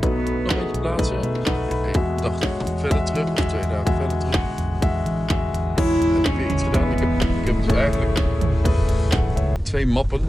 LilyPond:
<<
  \new Staff \with { instrumentName = "Grand piano" } { \time 4/4 \key e \mixolydian \tempo 4 = 125 <a dis' b'>8 r8 <a dis' fis' gis'>8 r8 <a dis' b'>8 e''8 <a dis' b' fis''>8 b''8 | <gis fis' e''>8 r8 <gis fis' cis''>8 r8 <gis fis' e''>8 r8 <gis fis' e''>8 r8 | <gis fis' e''>8 r8 <gis fis' fis''>8 r8 <gis fis' e''>8 r8 <gis fis' e''>8 r8 | <gis e' cis''>8 r8 <gis e' cis''>8 r8 <gis e' e''>8 r8 <gis e' e''>8 r8 |
<a gis' cis''>8 r8 <a gis' cis''>8 r8 <a gis' b'>8 r8 fis''8 <cis'' e''>8 | }
  \new Staff \with { instrumentName = "Grand piano" } { \clef bass \time 4/4 \key e \mixolydian <b, fis>4. r2 r8 | b,4. r2 r8 | b,4. r2 r8 | b,4. r2 r8 |
<a, e>4. r2 r8 | }
  \new Staff \with { instrumentName = "Cello" } { \time 4/4 \key e \mixolydian b4. r2 r8 | r1 | r1 | e'4 cis'4 b4. a8~ |
a4. r2 r8 | }
  \new Staff \with { instrumentName = "String section" } { \time 4/4 \key e \mixolydian << { r1 | r1 | r1 | <cis e e' gis'>1~ |
<cis e e' gis'>1 | } \\ { r1 | r1 | r1 | b1 |
a1 | } >> }
  \new Staff \with { instrumentName = "Fingered electric bass" } { \clef bass \time 4/4 \key e \mixolydian b,,4~ b,,16 r16 b,,8 b,,8 b,8 b,,8 b,,8 | e,4~ e,16 r16 e,8 e,8 e8 e,8 e,8 | e,4~ e,16 r16 e,8 e,8 e8 e,8 e,8 | e,8 e,8 e,8 e,8 e,8 e,8 e,8 gis,,8 |
a,,8 a,,8 a,,8 a,,8 a,,8 a,,8 a,,8 cis,8 | }
  \new DrumStaff \with { instrumentName = "Drums" } \drummode { \time 4/4 <hh bd>8 hh8 <hc hh bd sn>8 hh8 <hh bd>8 hh16 sn16 <hc hh bd sn>8 hh8 | <hh bd>8 hh8 <hc hh bd sn>8 hh8 <hh bd>8 hh16 sn16 <hc hh bd sn>8 hh8 | <hh bd>8 hh8 <hc hh bd sn>8 hh8 <hh bd>8 hh8 <hc hh bd sn>8 hh8 | <cymc hh bd>8 hh8 <hc hh bd sn>8 <hh tomfh>8 <hh bd>8 hh8 <hc hh bd sn>8 hh8 |
<hh bd>8 hh8 <hc hh bd sn>8 <hh tomfh>8 <hh bd>8 hh8 <hc hh bd sn>8 hh8 | }
>>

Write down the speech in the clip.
Nog eentje plaatsen. Dan ga ik weer één dag verder terug of twee dagen verder terug. Heb ik weer iets gedaan. Ik heb, ik heb dus eigenlijk twee mappen.